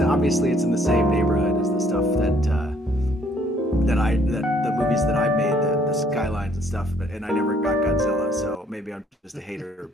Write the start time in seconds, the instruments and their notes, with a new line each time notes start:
Already playing: tine electric piano F3 G#3 A#3 C#4 D#4 F4
0.00 analog synth bass D#2
0.85 analog synth bass C#2, tine electric piano F#3 G#3 B3 D#4
0.89 tine electric piano F4
1.59 tine electric piano F#4 D#5
1.94 analog synth bass B1, tine electric piano D#4 B4
2.15 analog synth bass B1, tine electric piano A#3 F#4
2.29 analog synth bass D2
2.65 analog synth bass C2
2.86 analog synth bass C2
3.23 tine electric piano B3 G4
3.37 tine electric piano C4 A4
3.58 tine electric piano E4 C5
3.72 analog synth bass B1, tine electric piano D3 E3 A3 C#4
4.43 tine electric piano F#5
4.79 analog synth bass A1, tine electric piano C#3 D3 E3 A3 D5
5.01 analog synth bass A1
5.16 tine electric piano D5
5.44 tine electric piano G#4
5.52 tine electric piano A4
6.22 analog synth bass F1
7.29 tine electric piano G#3 A#3 D#4 G4 A#4
7.65 analog synth bass G#1, tine electric piano D5
7.86 analog synth bass G#1
8.00 tine electric piano C5
8.36 analog synth bass G1